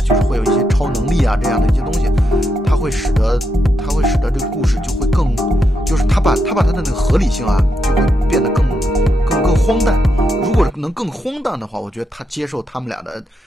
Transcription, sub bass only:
0.00 0.27 F1 medium
0.34 0.42 F1 loud
0.70 1.01 F1 medium
1.08 1.24 D#1 medium
1.33 1.40 F1 medium
1.57 1.87 F1 loud
1.93 2.24 F1 medium
2.31 2.39 F1 loud
2.67 2.98 F1 loud
3.05 3.21 D#1 medium
3.29 3.37 F1 medium
3.54 3.84 F1 loud
3.90 4.21 F1 medium
4.28 4.35 F1 loud
4.64 4.95 F1 medium
5.02 5.17 D#1 medium
5.26 5.34 F1 medium
5.51 5.81 F1 loud
5.87 6.18 F1 medium
6.25 6.32 F1 loud
6.61 6.91 F1 medium
6.98 7.14 D#1 medium
7.23 7.31 F1 medium
7.47 7.77 F1 loud
7.83 8.14 F1 medium
8.21 8.29 F1 loud
8.57 8.88 F1 loud
8.95 9.11 D#1 medium
9.20 9.27 F1 medium
9.44 9.74 F1 loud
9.80 10.11 F1 medium
10.18 10.26 F1 loud
10.54 10.71 F1 loud

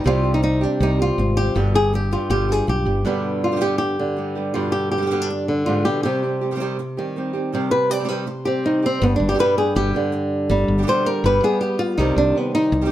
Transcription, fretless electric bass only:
0.06 0.65 C2 medium
0.80 1.10 C2 medium
1.18 1.48 G#1 medium
1.56 2.15 G1 medium
2.30 2.60 G1 medium
2.68 2.85 B1 medium
2.86 3.03 G1 medium
9.02 9.17 G1 medium
9.20 9.35 G1 medium
9.76 9.91 G1 medium
10.50 10.65 G1 loud
10.68 10.83 G1 medium
11.24 11.39 G1 medium
11.98 12.13 C2 medium
12.16 12.32 C2 medium
12.72 12.87 C2 medium

